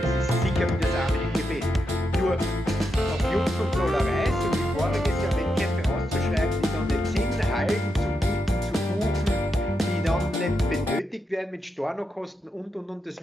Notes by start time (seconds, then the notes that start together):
Already playing: A3 F4 C5
0.03 C2 F3 A3 C4 E4 F4, high tom
0.29 F3 A3 C4 E4 F4, muted fingered electric bass stroke, mid tom, tambourine
0.42 C2, mid tom
0.55 F2 F3 A3 C4 E4 F4, floor tom
0.69 floor tom
0.82 F1 F3 A3 C4 E4 F4 C5, kick, crash, tambourine
1.08 F3 A3 C4 E4, kick, closed hi-hat
1.23 A1
1.34 F3 A3 C4 E4, snare, closed hi-hat, tambourine
1.61 F1 F3 A3 C4 E4, closed hi-hat
1.75 kick, closed hi-hat
1.87 F1 F3 A3 C4 E4, closed hi-hat, tambourine
2.13 F3 A3 C4 G4, kick, closed hi-hat
2.28 E1
2.38 A1 F3 A3 C4 E4, snare
2.42 tambourine
2.65 G1 F3 A3 C4 E4, snare
2.80 snare
2.93 F1 F3 A3 C4 F4, kick, crash, tambourine
2.97 A3
3.07 snare
3.19 F3 A3 C4 F4, kick, closed hi-hat
3.35 F2
3.46 F3 A3 C4 F4, snare, closed hi-hat, tambourine
3.71 C2 F3 A3 C4 F4 A4, kick, closed hi-hat
3.76 G4
3.86 G4, closed hi-hat
3.98 F1 F3 A3 C4 F4, kick, closed hi-hat, tambourine
4.13 G3 E4
4.24 G1 F3 A3 C4 D4 F4, kick, closed hi-hat
4.30 F4
4.39 E3 C4, closed hi-hat
4.50 F1 F3 A3 C4 F4, snare, closed hi-hat, tambourine
4.56 F4
4.74 A3 C#4
4.78 G1 F3 C4 F4, closed hi-hat
4.83 D4
4.92 snare
5.05 F1 F3 A3 C4 F4, kick, closed hi-hat, tambourine
5.18 snare
5.31 F3 A3 C4 D4, kick, closed hi-hat
5.46 F2
5.57 F2 F3 A3 C4 F4, snare, closed hi-hat, tambourine
5.84 C2 F3 A3 C4 F4, kick, closed hi-hat
6.11 F1 F3 A3 C4 D4 F4, closed hi-hat, tambourine
6.24 A3 F4
6.37 G1 F3 A3 C4 F4 A4, kick, closed hi-hat
6.51 closed hi-hat
6.63 G1 F3 A3 C4 F4 G4, snare, closed hi-hat, tambourine
6.77 A3 F4
6.89 F1 F3 A3 C4 F4, kick, closed hi-hat
7.04 snare
7.16 G1 G3 A#3 D4 F4, kick, closed hi-hat, tambourine
7.31 snare
7.43 G3 A#3 D4 F4, kick, closed hi-hat
7.57 G2
7.68 G2 G3 A#3 D4 F4, snare, closed hi-hat, tambourine
7.95 D2 G3 A#3 D4 F4, kick, closed hi-hat
8.22 G1 G3 A#3 D4 F4, kick, closed hi-hat, tambourine
8.48 A#1 G3 A#3 D4 F4, kick, closed hi-hat
8.62 closed hi-hat
8.73 G2 G3 A#3 D4 G4, snare, closed hi-hat, tambourine
9.01 D2 G3 A#3 D4 F4, closed hi-hat
9.14 snare
9.26 G1 G3 A#3 D4 F4, kick, closed hi-hat, tambourine
9.54 G3 A#3 D4 F4, kick, closed hi-hat
9.68 G2
9.80 G2 G3 A#3 D4 F4, snare, closed hi-hat, tambourine
10.06 D2 G3 A#3 D4 F4, kick, closed hi-hat
10.20 closed hi-hat
10.33 F3 G3 A#3 D4 F4, closed hi-hat, tambourine
10.47 G1 A3 F4
10.59 A1 G3 A#3 C4 D4 F4 A4, kick, closed hi-hat
10.74 G1, closed hi-hat
10.87 G3 A#3 D4 F4 G4, muted fingered electric bass stroke, tambourine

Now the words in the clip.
Das ist sicher wie das Amen im Gebet. Nur auf Jux und Dollerei, so wie voriges Jahr Wettkämpfe auszuschreiben, die dann nicht sind, Hallen zu mieten, zu buchen, die dann nicht benötigt werden mit Stornokosten und und und, das